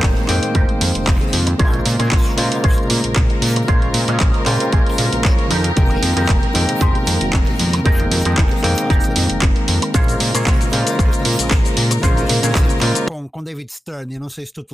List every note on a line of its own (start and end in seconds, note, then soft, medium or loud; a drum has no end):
0.00 0.14 F1 medium
0.00 0.25 D#3 medium
0.00 0.26 G#3 medium
0.00 0.26 A#3 medium
0.00 0.26 C4 medium
0.00 0.23 D#4 medium
0.00 0.23 G4 medium
0.00 0.23 G#4 medium
0.00 0.23 A#4 medium
0.00 1.61 C5 medium
0.00 0.27 G5 loud
0.00 kick loud
0.00 clap loud
0.00 closed hi-hat soft
0.17 closed hi-hat soft
0.27 0.40 F2 loud
0.27 1.56 D#3 medium
0.27 1.56 G#3 medium
0.27 1.56 A#3 medium
0.27 1.57 C4 medium
0.27 1.57 G5 loud
0.27 clap soft
0.27 open hi-hat medium
0.43 closed hi-hat soft
0.55 0.66 F1 medium
0.55 0.69 D#4 medium
0.55 0.69 G4 medium
0.55 0.69 G#4 medium
0.55 0.69 A#4 medium
0.55 kick loud
0.55 closed hi-hat soft
0.69 closed hi-hat soft
0.81 0.92 F2 medium
0.81 muted clean electric guitar stroke soft
0.81 open hi-hat loud
0.95 1.05 F1 soft
0.95 closed hi-hat soft
1.07 1.18 F1 loud
1.07 kick loud
1.07 clap loud
1.07 closed hi-hat soft
1.21 muted clean electric guitar stroke soft
1.21 closed hi-hat soft
1.33 1.54 F2 medium
1.33 open hi-hat medium
1.47 muted clean electric guitar stroke medium
1.47 closed hi-hat soft
1.58 1.81 A#1 medium
1.58 2.34 C#3 medium
1.58 2.35 G#3 medium
1.58 2.35 A#3 medium
1.58 1.79 C#4 loud
1.58 2.35 F4 medium
1.58 1.79 G#4 medium
1.58 9.93 A#4 medium
1.58 1.79 C5 loud
1.58 2.35 C5 medium
1.58 kick loud
1.58 closed hi-hat soft
1.74 closed hi-hat soft
1.86 1.97 A#2 loud
1.86 open hi-hat loud
1.99 2.09 A#2 loud
1.99 2.32 C#4 medium
1.99 2.32 G#4 medium
1.99 2.32 C5 medium
1.99 closed hi-hat soft
2.12 2.23 A#1 medium
2.12 kick loud
2.12 clap loud
2.12 closed hi-hat soft
2.26 closed hi-hat soft
2.36 2.49 A#2 loud
2.36 3.65 C#3 medium
2.36 3.65 G#3 medium
2.36 3.65 A#3 medium
2.36 3.66 F4 medium
2.36 3.65 C5 medium
2.36 open hi-hat medium
2.52 closed hi-hat soft
2.64 2.75 A#1 medium
2.64 2.78 C#4 medium
2.64 2.78 G#4 medium
2.64 2.78 C5 medium
2.64 kick loud
2.64 closed hi-hat soft
2.78 closed hi-hat soft
2.90 3.01 A#2 medium
2.90 muted clean electric guitar stroke soft
2.90 open hi-hat loud
3.04 3.14 A#1 soft
3.04 closed hi-hat soft
3.16 3.27 A#1 medium
3.16 kick loud
3.16 clap loud
3.16 closed hi-hat soft
3.30 muted clean electric guitar stroke soft
3.30 closed hi-hat soft
3.42 3.63 A#2 medium
3.42 open hi-hat medium
3.56 muted clean electric guitar stroke medium
3.56 closed hi-hat soft
3.67 3.89 A#1 medium
3.67 4.43 C#3 medium
3.67 4.43 G#3 medium
3.67 4.44 A#3 medium
3.67 3.88 C#4 loud
3.67 4.44 F4 medium
3.67 3.88 G#4 loud
3.67 3.88 C5 loud
3.67 4.44 C5 medium
3.67 kick loud
3.67 closed hi-hat soft
3.82 closed hi-hat soft
3.94 4.05 A#2 loud
3.94 open hi-hat medium
4.08 4.18 A#2 loud
4.08 4.41 C#4 medium
4.08 4.41 G#4 medium
4.08 4.41 D#5 medium
4.08 closed hi-hat soft
4.20 4.31 A#1 medium
4.20 kick loud
4.20 clap loud
4.20 closed hi-hat soft
4.34 closed hi-hat soft
4.45 4.57 A#2 loud
4.45 5.49 C#3 medium
4.45 5.49 G#3 medium
4.45 5.49 A#3 medium
4.45 5.50 F4 loud
4.45 5.49 C5 medium
4.45 4.71 G5 medium
4.45 clap soft
4.45 open hi-hat medium
4.60 closed hi-hat medium
4.72 4.84 A#1 medium
4.72 4.87 C#4 medium
4.72 4.87 G#4 medium
4.72 4.87 C5 medium
4.72 4.97 G#5 medium
4.72 kick loud
4.72 closed hi-hat soft
4.86 closed hi-hat soft
4.98 5.09 A#2 medium
4.98 5.23 F5 medium
4.98 muted clean electric guitar stroke soft
4.98 open hi-hat loud
5.13 5.22 A#1 soft
5.13 closed hi-hat soft
5.25 5.36 A#1 loud
5.25 5.49 C#5 medium
5.25 kick loud
5.25 clap loud
5.25 closed hi-hat soft
5.38 muted clean electric guitar stroke soft
5.38 closed hi-hat soft
5.50 5.72 F2 medium
5.50 6.03 D#4 medium
5.50 6.03 G4 medium
5.50 6.03 G#4 medium
5.50 6.03 A#4 medium
5.50 open hi-hat medium
5.64 closed hi-hat medium
5.76 5.98 F1 loud
5.76 6.52 D#3 medium
5.76 6.52 G#3 medium
5.76 6.52 A#3 medium
5.76 6.52 C4 medium
5.76 6.53 G5 medium
5.76 kick loud
5.76 closed hi-hat medium
5.91 closed hi-hat soft
6.03 6.14 F2 loud
6.03 open hi-hat medium
6.16 6.26 F2 loud
6.16 6.49 D#4 medium
6.16 6.49 G4 medium
6.16 6.49 G#4 medium
6.16 6.49 A#4 medium
6.16 closed hi-hat medium
6.29 6.40 F1 medium
6.29 kick loud
6.29 clap loud
6.29 closed hi-hat medium
6.43 closed hi-hat soft
6.54 6.66 F2 loud
6.54 7.82 D#3 medium
6.54 7.82 G#3 medium
6.54 7.83 A#3 medium
6.54 7.83 C4 medium
6.54 7.83 G5 loud
6.54 open hi-hat medium
6.69 closed hi-hat medium
6.80 6.92 F1 medium
6.80 6.95 D#4 medium
6.80 6.95 G4 medium
6.80 6.95 G#4 medium
6.80 6.95 C5 medium
6.80 kick loud
6.80 closed hi-hat medium
6.95 closed hi-hat soft
7.07 7.18 F2 medium
7.07 muted clean electric guitar stroke soft
7.07 open hi-hat loud
7.21 7.31 F1 soft
7.21 closed hi-hat medium
7.33 7.44 F1 loud
7.33 kick loud
7.33 clap loud
7.33 closed hi-hat medium
7.47 muted clean electric guitar stroke soft
7.47 closed hi-hat soft
7.59 7.80 F2 medium
7.59 open hi-hat medium
7.73 muted clean electric guitar stroke medium
7.73 closed hi-hat medium
7.84 8.06 F1 loud
7.84 8.60 D#3 medium
7.84 8.60 G#3 medium
7.84 8.61 A#3 medium
7.84 8.61 C4 medium
7.84 8.06 D#4 loud
7.84 8.06 G4 loud
7.84 8.06 G#4 loud
7.84 8.06 A#4 loud
7.84 8.61 G5 medium
7.84 kick loud
7.84 closed hi-hat medium
8.00 closed hi-hat soft
8.11 8.22 F2 loud
8.11 open hi-hat medium
8.25 8.35 F2 loud
8.25 8.58 D#4 medium
8.25 8.58 G4 medium
8.25 8.58 G#4 medium
8.25 8.58 A#4 medium
8.25 closed hi-hat medium
8.38 8.49 F1 medium
8.38 kick loud
8.38 clap loud
8.38 closed hi-hat medium
8.51 closed hi-hat soft
8.62 8.75 F2 loud
8.62 9.91 D#3 medium
8.62 9.91 G#3 medium
8.62 9.91 A#3 medium
8.62 9.91 C4 medium
8.62 9.92 G5 loud
8.62 clap soft
8.62 open hi-hat medium
8.78 closed hi-hat medium
8.89 9.01 F1 medium
8.89 9.04 D#4 medium
8.89 9.04 G4 medium
8.89 9.04 G#4 medium
8.89 9.04 A#4 medium
8.89 kick loud
8.89 closed hi-hat medium
9.04 closed hi-hat soft
9.16 9.27 F2 loud
9.16 muted clean electric guitar stroke soft
9.16 open hi-hat loud
9.30 9.40 F1 soft
9.30 closed hi-hat medium
9.42 9.53 F1 medium
9.42 kick loud
9.42 clap loud
9.42 closed hi-hat medium
9.56 muted clean electric guitar stroke soft
9.56 closed hi-hat soft
9.68 9.79 F2 medium
9.68 open hi-hat medium
9.82 muted clean electric guitar stroke medium
9.82 closed hi-hat medium
9.93 10.15 A#1 loud
9.93 10.69 C#3 medium
9.93 10.69 G#3 medium
9.93 10.70 A#3 medium
9.93 10.14 C#4 loud
9.93 10.70 F4 medium
9.93 10.14 G#4 medium
9.93 13.08 A#4 medium
9.93 10.70 C5 medium
9.93 10.14 C5 loud
9.93 kick loud
9.93 closed hi-hat medium
9.93 cabasa medium
10.08 closed hi-hat soft
10.08 cabasa soft
10.20 10.31 A#2 loud
10.20 open hi-hat loud
10.34 10.44 A#2 loud
10.34 10.67 C#4 medium
10.34 10.67 G#4 medium
10.34 10.67 C5 medium
10.34 closed hi-hat medium
10.34 cabasa medium
10.47 10.57 A#1 medium
10.47 kick loud
10.47 clap loud
10.47 closed hi-hat medium
10.47 cabasa medium
10.61 closed hi-hat soft
10.61 cabasa soft
10.71 10.84 A#2 loud
10.71 12.00 C#3 medium
10.71 12.00 G#3 medium
10.71 12.00 A#3 medium
10.71 12.01 F4 medium
10.71 12.00 C5 medium
10.71 open hi-hat medium
10.87 closed hi-hat medium
10.87 cabasa medium
10.98 11.10 A#1 medium
10.98 11.13 C#4 medium
10.98 11.13 G#4 medium
10.98 11.13 C5 medium
10.98 kick loud
10.98 closed hi-hat medium
10.98 cabasa medium
11.13 closed hi-hat soft
11.13 cabasa soft
11.25 11.36 A#2 medium
11.25 muted clean electric guitar stroke soft
11.25 open hi-hat loud
11.39 11.49 A#1 soft
11.39 closed hi-hat medium
11.39 cabasa medium
11.51 11.62 A#1 loud
11.51 kick loud
11.51 clap loud
11.51 closed hi-hat medium
11.51 cabasa medium
11.65 muted clean electric guitar stroke soft
11.65 closed hi-hat soft
11.65 cabasa soft
11.77 11.98 A#2 medium
11.77 open hi-hat medium
11.91 muted clean electric guitar stroke medium
11.91 closed hi-hat medium
11.91 cabasa medium
12.02 12.24 A#1 loud
12.02 12.78 C#3 medium
12.02 12.78 G#3 medium
12.02 12.78 A#3 medium
12.02 12.23 C#4 loud
12.02 12.79 F4 medium
12.02 12.23 G#4 loud
12.02 12.78 C5 medium
12.02 12.23 C5 loud
12.02 kick loud
12.02 closed hi-hat soft
12.02 cabasa medium
12.17 closed hi-hat soft
12.17 cabasa soft
12.29 12.40 A#2 loud
12.29 open hi-hat loud
12.43 12.53 A#2 loud
12.43 12.75 C#4 medium
12.43 12.75 G#4 medium
12.43 12.75 C5 medium
12.43 closed hi-hat medium
12.43 cabasa medium
12.55 12.66 A#1 medium
12.55 kick loud
12.55 clap loud
12.55 closed hi-hat soft
12.55 cabasa medium
12.69 closed hi-hat soft
12.69 cabasa soft
12.80 12.92 A#2 loud
12.80 13.08 C#3 medium
12.80 13.08 G#3 medium
12.80 13.08 A#3 medium
12.80 13.08 F4 loud
12.80 13.08 C5 medium
12.80 clap soft
12.80 open hi-hat medium
12.95 closed hi-hat medium
12.95 cabasa medium